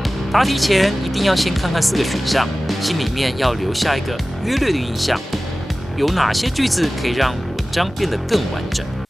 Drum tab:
HH |----------------|x-x-x-x-x-x-x-x-|x-x-x-x-x-x-x-x-|
SD |o-ooo-ooo-ooo-oo|----o------oo---|----o-------o---|
BD |o-------o-------|o-o---o-o-----o-|o-o---o-o-----o-|